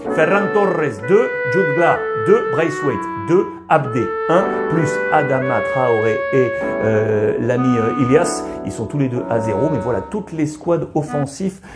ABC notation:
X:1
M:4/4
L:1/16
Q:"Swing" 1/4=64
K:D
V:1 name="Clarinet"
A4 B4 A2 F2 E3 z | A4 B2 c8 z2 | B,4 z2 F,6 z2 B,2 |]
V:2 name="Grand piano"
[D,A,B,CF]2 z12 z2 | z2 [G,A,B,DF]2 z8 [G,A,B,CE]2 z2 | z2 [F,B,DEA]4 [E,C]8- [E,C]2 |]
V:3 name="Upright bass" clef=bass
B,,,4 C,,4 D,,4 F,,4 | E,,4 G,,4 A,,4 E,,4 | D,,8 F,,4- (3F,,2 A,,2 ^G,,2 |]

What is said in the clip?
Ferran Torres, 2. Jude Gla, 2. Braithwaite, 2. Abdé, 1. Plus Adama Traoré et euh, l'ami euh, Ilias. Ils sont tous les deux à 0. Mais voilà toutes les squads offensifs